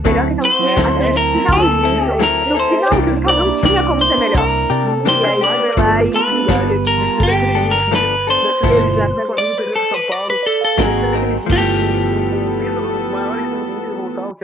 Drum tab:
CC |----------------|----------------|----------------|x---------------|
HH |x-x-x-x-x-x-x-x-|x-x-x-x-x-x-x-x-|x-x-x-x-x-x-x-x-|x-----------x-x-|
SD |----o-------o---|----o-------o---|----o------oo---|------------o---|
BD |o---o---o-------|o---o---o-------|o---o---o-------|o-----------o---|

CC |x---------------|
HH |----------------|
SD |----------------|
BD |o---------------|